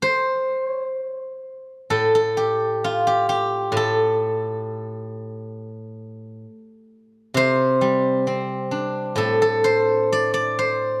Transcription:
0, 0, Header, 1, 2, 480
1, 0, Start_track
1, 0, Tempo, 934579
1, 23, Time_signature, 4, 2, 24, 8
1, 982, Tempo, 909091
1, 4342, Tempo, 927357
1, 5752, End_track
2, 0, Start_track
2, 0, Title_t, "Guzheng"
2, 0, Program_c, 0, 107
2, 12, Note_on_c, 0, 72, 82
2, 345, Note_off_c, 0, 72, 0
2, 345, Note_on_c, 0, 73, 82
2, 438, Note_off_c, 0, 73, 0
2, 438, Note_on_c, 0, 72, 82
2, 535, Note_off_c, 0, 72, 0
2, 535, Note_on_c, 0, 73, 82
2, 628, Note_off_c, 0, 73, 0
2, 628, Note_on_c, 0, 72, 82
2, 977, Note_on_c, 0, 45, 47
2, 977, Note_on_c, 0, 69, 72
2, 1031, Note_off_c, 0, 72, 0
2, 1105, Note_off_c, 0, 69, 0
2, 1107, Note_on_c, 0, 69, 68
2, 1224, Note_on_c, 0, 67, 64
2, 1474, Note_on_c, 0, 65, 65
2, 1591, Note_off_c, 0, 67, 0
2, 1593, Note_on_c, 0, 67, 64
2, 1707, Note_off_c, 0, 67, 0
2, 1709, Note_on_c, 0, 67, 65
2, 1929, Note_off_c, 0, 45, 0
2, 1936, Note_on_c, 0, 45, 55
2, 1959, Note_off_c, 0, 69, 0
2, 1961, Note_on_c, 0, 69, 78
2, 2809, Note_off_c, 0, 65, 0
2, 2953, Note_off_c, 0, 67, 0
2, 3120, Note_off_c, 0, 69, 0
2, 3372, Note_off_c, 0, 45, 0
2, 3850, Note_on_c, 0, 48, 61
2, 3863, Note_on_c, 0, 72, 94
2, 4097, Note_on_c, 0, 55, 47
2, 4339, Note_on_c, 0, 60, 42
2, 4568, Note_on_c, 0, 62, 44
2, 4798, Note_on_c, 0, 45, 53
2, 4808, Note_on_c, 0, 69, 75
2, 4811, Note_off_c, 0, 48, 0
2, 4898, Note_off_c, 0, 72, 0
2, 4931, Note_off_c, 0, 69, 0
2, 4933, Note_on_c, 0, 69, 76
2, 5049, Note_on_c, 0, 72, 78
2, 5054, Note_off_c, 0, 55, 0
2, 5295, Note_off_c, 0, 60, 0
2, 5299, Note_on_c, 0, 74, 87
2, 5407, Note_off_c, 0, 74, 0
2, 5409, Note_on_c, 0, 74, 80
2, 5533, Note_off_c, 0, 62, 0
2, 5536, Note_off_c, 0, 72, 0
2, 5538, Note_on_c, 0, 72, 69
2, 5752, Note_off_c, 0, 45, 0
2, 5752, Note_off_c, 0, 69, 0
2, 5752, Note_off_c, 0, 72, 0
2, 5752, Note_off_c, 0, 74, 0
2, 5752, End_track
0, 0, End_of_file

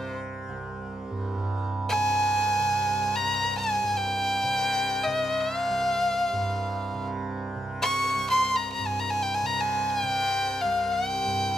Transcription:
0, 0, Header, 1, 3, 480
1, 0, Start_track
1, 0, Tempo, 500000
1, 11110, End_track
2, 0, Start_track
2, 0, Title_t, "Violin"
2, 0, Program_c, 0, 40
2, 0, Note_on_c, 0, 72, 80
2, 148, Note_off_c, 0, 72, 0
2, 1816, Note_on_c, 0, 80, 90
2, 3024, Note_on_c, 0, 82, 88
2, 3039, Note_off_c, 0, 80, 0
2, 3426, Note_off_c, 0, 82, 0
2, 3432, Note_on_c, 0, 80, 80
2, 3809, Note_on_c, 0, 79, 84
2, 3824, Note_off_c, 0, 80, 0
2, 4831, Note_on_c, 0, 75, 72
2, 4845, Note_off_c, 0, 79, 0
2, 5191, Note_on_c, 0, 76, 74
2, 5205, Note_off_c, 0, 75, 0
2, 5335, Note_off_c, 0, 76, 0
2, 5335, Note_on_c, 0, 77, 74
2, 6785, Note_off_c, 0, 77, 0
2, 7505, Note_on_c, 0, 85, 98
2, 7935, Note_off_c, 0, 85, 0
2, 7966, Note_on_c, 0, 84, 94
2, 8214, Note_on_c, 0, 82, 81
2, 8228, Note_off_c, 0, 84, 0
2, 8367, Note_off_c, 0, 82, 0
2, 8373, Note_on_c, 0, 82, 78
2, 8508, Note_on_c, 0, 80, 75
2, 8522, Note_off_c, 0, 82, 0
2, 8633, Note_on_c, 0, 82, 77
2, 8648, Note_off_c, 0, 80, 0
2, 8735, Note_on_c, 0, 80, 85
2, 8750, Note_off_c, 0, 82, 0
2, 8855, Note_on_c, 0, 79, 77
2, 8869, Note_off_c, 0, 80, 0
2, 8964, Note_on_c, 0, 80, 77
2, 8978, Note_off_c, 0, 79, 0
2, 9077, Note_on_c, 0, 82, 80
2, 9091, Note_off_c, 0, 80, 0
2, 9219, Note_on_c, 0, 80, 74
2, 9234, Note_off_c, 0, 82, 0
2, 9502, Note_off_c, 0, 80, 0
2, 9502, Note_on_c, 0, 80, 86
2, 9617, Note_off_c, 0, 80, 0
2, 9617, Note_on_c, 0, 79, 86
2, 10186, Note_on_c, 0, 77, 69
2, 10200, Note_off_c, 0, 79, 0
2, 10480, Note_on_c, 0, 79, 76
2, 10495, Note_off_c, 0, 77, 0
2, 11110, Note_off_c, 0, 79, 0
2, 11110, End_track
3, 0, Start_track
3, 0, Title_t, "Tanpura"
3, 0, Program_c, 1, 104
3, 0, Note_on_c, 1, 36, 58
3, 0, Note_on_c, 1, 43, 50
3, 0, Note_on_c, 1, 48, 61
3, 463, Note_off_c, 1, 36, 0
3, 467, Note_on_c, 1, 36, 64
3, 1058, Note_off_c, 1, 43, 0
3, 1062, Note_on_c, 1, 43, 56
3, 1297, Note_off_c, 1, 43, 0
3, 1297, Note_on_c, 1, 43, 52
3, 1879, Note_off_c, 1, 48, 0
3, 1879, Note_on_c, 1, 48, 52
3, 2488, Note_off_c, 1, 48, 0
3, 2488, Note_on_c, 1, 48, 49
3, 3072, Note_off_c, 1, 36, 0
3, 3076, Note_on_c, 1, 36, 52
3, 3671, Note_off_c, 1, 43, 0
3, 3671, Note_on_c, 1, 43, 50
3, 4258, Note_off_c, 1, 48, 0
3, 4258, Note_on_c, 1, 48, 54
3, 4865, Note_off_c, 1, 48, 0
3, 4865, Note_on_c, 1, 48, 50
3, 5464, Note_off_c, 1, 36, 0
3, 5468, Note_on_c, 1, 36, 57
3, 6069, Note_off_c, 1, 43, 0
3, 6073, Note_on_c, 1, 43, 58
3, 6656, Note_off_c, 1, 48, 0
3, 6656, Note_on_c, 1, 48, 50
3, 7251, Note_off_c, 1, 48, 0
3, 7251, Note_on_c, 1, 48, 52
3, 7825, Note_off_c, 1, 36, 0
3, 7829, Note_on_c, 1, 36, 54
3, 8429, Note_off_c, 1, 43, 0
3, 8433, Note_on_c, 1, 43, 50
3, 9050, Note_off_c, 1, 48, 0
3, 9050, Note_on_c, 1, 48, 53
3, 9627, Note_off_c, 1, 48, 0
3, 9627, Note_on_c, 1, 48, 60
3, 10216, Note_off_c, 1, 36, 0
3, 10219, Note_on_c, 1, 36, 62
3, 10799, Note_off_c, 1, 43, 0
3, 10803, Note_on_c, 1, 43, 51
3, 11110, Note_off_c, 1, 36, 0
3, 11110, Note_off_c, 1, 43, 0
3, 11110, Note_off_c, 1, 48, 0
3, 11110, End_track
0, 0, End_of_file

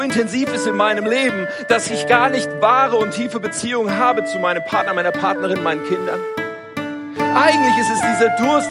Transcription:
0, 0, Header, 1, 4, 480
1, 0, Start_track
1, 0, Tempo, 816327
1, 280, Time_signature, 2, 2, 24, 8
1, 1246, Tempo, 869565
1, 2686, Tempo, 823045
1, 4998, End_track
2, 0, Start_track
2, 0, Title_t, "Shakuhachi"
2, 0, Program_c, 0, 77
2, 243, Note_on_c, 0, 74, 56
2, 282, Note_on_c, 0, 71, 77
2, 291, Note_off_c, 0, 74, 0
2, 515, Note_on_c, 0, 76, 79
2, 524, Note_off_c, 0, 71, 0
2, 586, Note_off_c, 0, 76, 0
2, 589, Note_on_c, 0, 76, 57
2, 630, Note_on_c, 0, 74, 80
2, 639, Note_off_c, 0, 76, 0
2, 996, Note_on_c, 0, 76, 68
2, 1005, Note_off_c, 0, 74, 0
2, 1122, Note_on_c, 0, 74, 69
2, 1131, Note_off_c, 0, 76, 0
2, 1981, Note_off_c, 0, 74, 0
2, 2211, Note_on_c, 0, 76, 87
2, 2660, Note_off_c, 0, 76, 0
2, 2696, Note_on_c, 0, 74, 82
2, 3052, Note_on_c, 0, 71, 67
2, 3061, Note_off_c, 0, 74, 0
2, 3169, Note_off_c, 0, 71, 0
2, 3182, Note_on_c, 0, 69, 73
2, 3858, Note_off_c, 0, 69, 0
2, 4117, Note_on_c, 0, 81, 104
2, 4598, Note_on_c, 0, 77, 91
2, 4607, Note_off_c, 0, 81, 0
2, 4962, Note_on_c, 0, 76, 74
2, 4970, Note_off_c, 0, 77, 0
2, 4998, Note_off_c, 0, 76, 0
2, 4998, End_track
3, 0, Start_track
3, 0, Title_t, "Koto"
3, 0, Program_c, 1, 107
3, 0, Note_on_c, 1, 62, 65
3, 0, Note_on_c, 1, 65, 58
3, 56, Note_on_c, 1, 64, 59
3, 92, Note_off_c, 1, 65, 0
3, 273, Note_off_c, 1, 62, 0
3, 275, Note_on_c, 1, 62, 73
3, 757, Note_on_c, 1, 65, 57
3, 792, Note_off_c, 1, 64, 0
3, 1000, Note_on_c, 1, 64, 57
3, 1035, Note_off_c, 1, 65, 0
3, 1245, Note_off_c, 1, 62, 0
3, 1247, Note_on_c, 1, 62, 65
3, 1736, Note_on_c, 1, 65, 47
3, 1769, Note_off_c, 1, 64, 0
3, 1982, Note_on_c, 1, 64, 45
3, 2015, Note_off_c, 1, 65, 0
3, 2221, Note_off_c, 1, 62, 0
3, 2223, Note_on_c, 1, 62, 68
3, 2681, Note_off_c, 1, 64, 0
3, 2683, Note_on_c, 1, 64, 57
3, 2925, Note_off_c, 1, 62, 0
3, 2927, Note_on_c, 1, 62, 57
3, 3166, Note_off_c, 1, 62, 0
3, 3169, Note_on_c, 1, 62, 69
3, 3643, Note_off_c, 1, 64, 0
3, 3646, Note_on_c, 1, 64, 62
3, 3873, Note_off_c, 1, 62, 0
3, 3875, Note_on_c, 1, 62, 62
3, 4122, Note_off_c, 1, 62, 0
3, 4124, Note_on_c, 1, 62, 81
3, 4609, Note_off_c, 1, 64, 0
3, 4611, Note_on_c, 1, 64, 69
3, 4844, Note_off_c, 1, 62, 0
3, 4846, Note_on_c, 1, 62, 69
3, 4998, Note_off_c, 1, 62, 0
3, 4998, Note_off_c, 1, 64, 0
3, 4998, End_track
4, 0, Start_track
4, 0, Title_t, "Koto"
4, 0, Program_c, 2, 107
4, 0, Note_on_c, 2, 53, 40
4, 629, Note_off_c, 2, 53, 0
4, 1114, Note_on_c, 2, 50, 42
4, 2567, Note_off_c, 2, 50, 0
4, 4104, Note_on_c, 2, 45, 51
4, 4998, Note_off_c, 2, 45, 0
4, 4998, End_track
0, 0, End_of_file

